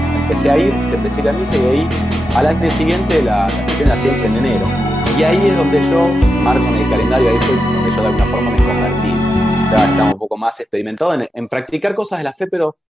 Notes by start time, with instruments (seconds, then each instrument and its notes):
Already playing: fretless electric bass E1, grand piano E3, string section G#3 E4 F#4, cello D4
0.31 fretless electric bass B1, grand piano E3, cello C#4
0.71 grand piano E3, cello B3
0.91 cello A3
1.10 grand piano E3, cello G#3
1.48 fretless electric bass E1, grand piano E3, string section D4, snare
1.88 grand piano E3, snare
2.11 snare
2.28 fretless electric bass E1, grand piano E3, cello F#3, snare
2.67 fretless electric bass B1, grand piano E3, cello G#3, snare
2.89 snare
3.07 grand piano E3, snare
3.47 grand piano E3, cello B3, snare
3.68 snare
3.86 fretless electric bass F#1, grand piano F#3, cello B3, string section E4 A4 F#5, kick, crash
4.06 grand piano F#3
4.25 grand piano F#3, cello A3, closed hi-hat
4.44 grand piano F#3
4.64 fretless electric bass F#1, grand piano F#3, cello B3, closed hi-hat
4.76 cello A3
4.85 grand piano F#3, cello G#3
4.94 cello A3
5.03 fretless electric bass C#2, cello A3, grand piano C#4, snare, closed hi-hat
5.23 grand piano F#3
5.43 grand piano F#3, cello C#4, closed hi-hat
5.62 grand piano F#3
5.83 grand piano F#3, closed hi-hat
6.03 grand piano F#3
6.21 fretless electric bass B1, grand piano B3, cello D4, string section F#4 D5 B5, kick, closed hi-hat
6.42 grand piano F#4
6.62 grand piano B3, closed hi-hat
6.81 grand piano F#4
7.00 fretless electric bass B1, grand piano B3, closed hi-hat
7.21 grand piano F#4
7.40 fretless electric bass F#1, cello A3, grand piano B3, snare, closed hi-hat
7.61 grand piano F#4
7.80 grand piano B3, closed hi-hat
8.00 grand piano F#4
8.19 grand piano B3, cello B3, kick, closed hi-hat
8.40 grand piano F#4
8.56 fretless electric bass F#1, grand piano F#3, cello B3, string section F#4 E5 A5, kick, closed hi-hat
8.79 grand piano F#3
8.96 grand piano F#3, cello A3, closed hi-hat
9.18 grand piano F#3
9.36 fretless electric bass F#1, grand piano F#3, closed hi-hat
9.55 grand piano F#3
9.75 fretless electric bass C#2, grand piano C#4, cello C#4, snare, closed hi-hat
9.96 grand piano F#3